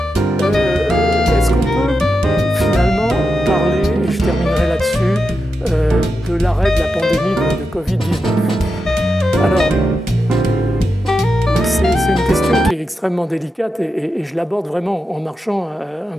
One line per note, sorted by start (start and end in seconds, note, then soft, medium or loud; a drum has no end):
0.00 0.14 D#2 medium
0.00 0.13 D5 medium
0.15 0.51 G2 medium
0.15 0.71 D3 medium
0.15 0.71 G3 medium
0.15 0.71 C4 medium
0.15 0.71 F4 medium
0.15 0.71 A#4 medium
0.15 hi-hat pedal medium
0.15 ride medium
0.39 0.48 D5 medium
0.39 ride medium
0.52 0.88 C2 medium
0.52 0.92 D#5 medium
0.52 hi-hat pedal medium
0.76 kick medium
0.76 ride soft
0.89 1.25 D#2 medium
0.89 1.25 C3 medium
0.89 1.25 F3 medium
0.89 1.25 A#3 medium
0.89 1.25 D#4 medium
0.89 1.26 G#4 medium
0.89 1.50 F5 loud
0.89 ride medium
1.12 ride soft
1.26 1.62 A#1 medium
1.26 1.47 D#3 medium
1.26 1.48 G#3 medium
1.26 1.48 C#4 medium
1.26 1.48 F#4 medium
1.26 1.48 B4 medium
1.26 hi-hat pedal medium
1.26 ride medium
1.49 1.82 D3 medium
1.49 1.82 G3 medium
1.49 1.82 C4 soft
1.49 1.82 F4 soft
1.49 1.82 A#4 medium
1.49 ride soft
1.62 1.98 C2 medium
1.62 1.86 A#4 medium
1.62 ride medium
1.88 2.00 C5 medium
2.00 2.36 G1 medium
2.00 2.26 D5 medium
2.00 ride medium
2.23 2.35 D#3 medium
2.23 2.36 G#3 medium
2.23 2.36 D4 medium
2.23 2.36 G4 medium
2.23 2.36 C5 medium
2.23 2.78 D#5 medium
2.23 kick medium
2.23 ride medium
2.37 2.72 G#1 medium
2.37 hi-hat pedal medium
2.60 2.72 D3 medium
2.60 2.72 G3 medium
2.60 2.73 C4 medium
2.60 2.72 F4 medium
2.60 2.73 A#4 medium
2.60 kick medium
2.73 2.86 A#1 medium
2.73 3.13 F5 medium
2.73 hi-hat pedal soft
2.73 ride medium
2.86 2.98 G1 medium
2.99 3.10 D#1 medium
3.10 3.46 C2 medium
3.10 3.45 D3 medium
3.10 3.46 D#3 medium
3.10 3.46 G#3 medium
3.10 3.46 G4 medium
3.10 3.46 C5 medium
3.10 4.07 D#5 medium
3.10 ride medium
3.46 3.82 D2 medium
3.46 4.02 D3 medium
3.46 4.02 G3 medium
3.46 4.02 C4 medium
3.46 4.02 F4 medium
3.46 4.02 A#4 medium
3.46 ride medium
3.83 4.19 D#2 medium
3.83 hi-hat pedal medium
3.95 mid tom medium
4.08 mid tom medium
4.19 4.56 C2 medium
4.19 4.42 C3 medium
4.19 4.42 F3 soft
4.19 4.42 A#3 soft
4.19 4.42 D#4 soft
4.19 4.42 A4 medium
4.19 kick medium
4.19 crash medium
4.46 4.79 D#5 medium
4.56 4.93 D2 medium
4.56 hi-hat pedal medium
4.56 ride medium
4.79 4.97 C5 medium
4.79 kick medium
4.79 ride soft
4.93 5.29 A#1 medium
4.93 5.18 D5 medium
4.93 hi-hat pedal soft
4.93 ride medium
5.16 5.30 D#5 medium
5.16 ride soft
5.29 5.66 C2 medium
5.29 ride medium
5.53 ride soft
5.66 6.03 A#1 medium
5.66 hi-hat pedal medium
5.66 ride medium
5.90 6.03 C3 medium
5.90 6.03 F3 medium
5.90 6.03 A#3 soft
5.90 6.03 D#4 medium
5.90 6.03 A4 medium
5.90 ride soft
6.03 6.39 A1 medium
6.03 hi-hat pedal medium
6.03 ride medium
6.26 ride soft
6.40 6.76 G1 medium
6.40 ride medium
6.63 6.99 D#5 medium
6.63 kick medium
6.76 7.12 D2 medium
6.76 hi-hat pedal medium
6.76 ride medium
6.99 7.20 C5 medium
6.99 ride soft
7.13 7.49 C2 medium
7.13 hi-hat pedal medium
7.13 ride medium
7.18 7.43 D5 medium
7.36 7.49 D3 medium
7.36 7.49 G3 medium
7.36 7.49 C4 medium
7.36 7.49 F4 medium
7.36 7.49 A#4 medium
7.36 ride soft
7.41 7.53 D#5 medium
7.50 7.72 D#2 medium
7.50 ride medium
7.73 muted upright bass stroke soft
7.87 8.01 A#2 medium
7.87 hi-hat pedal soft
8.00 8.11 G2 medium
8.00 snare medium
8.11 8.23 D#2 medium
8.11 snare medium
8.23 8.60 A2 medium
8.23 8.79 C3 medium
8.23 8.79 F3 medium
8.23 8.80 D#4 medium
8.23 8.80 A4 medium
8.23 8.79 A#4 medium
8.23 snare medium
8.37 mid tom medium
8.48 snare medium
8.60 8.74 G2 medium
8.60 kick medium
8.60 crash medium
8.72 8.85 D#2 medium
8.85 8.97 C2 medium
8.85 9.23 D#5 medium
8.97 9.33 F#2 medium
8.97 hi-hat pedal medium
8.97 ride medium
9.20 9.39 C5 medium
9.20 ride soft
9.33 9.46 G2 medium
9.33 9.89 D3 medium
9.33 9.89 G3 medium
9.33 9.89 C4 medium
9.33 9.89 F4 medium
9.33 9.89 A#4 medium
9.33 hi-hat pedal medium
9.33 ride medium
9.37 9.59 D5 medium
9.46 9.58 D#2 medium
9.56 9.70 C2 medium
9.56 9.67 D#5 medium
9.56 snare medium
9.56 ride soft
9.70 9.92 C2 medium
9.70 9.91 D#3 medium
9.70 9.92 A3 medium
9.70 9.92 D4 medium
9.70 9.92 G4 medium
9.70 9.92 C5 medium
9.70 ride medium
9.95 muted upright bass stroke soft
10.07 10.43 A#1 medium
10.07 hi-hat pedal medium
10.07 ride medium
10.30 10.78 D3 medium
10.30 10.78 G3 medium
10.30 10.78 C4 medium
10.30 10.78 F4 medium
10.30 10.78 C5 medium
10.30 snare soft
10.30 ride soft
10.44 10.80 A1 medium
10.44 ride medium
10.81 11.17 G1 medium
10.81 ride medium
11.05 11.25 G4 medium
11.05 snare soft
11.19 11.54 A#1 medium
11.19 hi-hat pedal medium
11.19 ride medium
11.24 11.44 A#4 medium
11.41 ride soft
11.46 11.63 D5 medium
11.54 11.91 D2 medium
11.54 12.10 C3 medium
11.54 12.10 F3 medium
11.54 12.10 A#3 medium
11.54 12.10 D#4 medium
11.54 12.10 A4 medium
11.54 hi-hat pedal medium
11.54 ride medium
11.61 11.81 D#5 medium
11.78 kick soft
11.78 ride soft
11.84 11.97 F5 medium
11.92 12.28 C2 medium
11.92 12.17 G5 loud
11.92 ride medium
12.15 12.34 A#4 medium
12.15 snare medium
12.28 12.64 D#2 medium
12.28 12.49 D#3 medium
12.28 12.49 G#3 medium
12.28 12.49 C#4 medium
12.28 12.50 F#4 medium
12.28 12.49 B4 medium
12.28 hi-hat pedal medium
12.32 12.52 D5 medium
12.42 snare medium
12.52 12.71 D3 medium
12.52 12.71 G3 medium
12.52 12.71 C4 medium
12.52 12.71 F4 medium
12.52 12.71 A#4 medium
12.52 12.68 G5 loud
12.52 snare medium
12.65 12.71 G2 medium
12.65 12.71 A5 loud
12.65 mid tom medium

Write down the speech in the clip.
euh, est-ce qu'on peut finalement parler, et je terminerai là-dessus, de l'arrêt de la pandémie de, de Covid-19 Alors, c'est une question qui est extrêmement délicate et, je l'aborde vraiment en marchant euh, un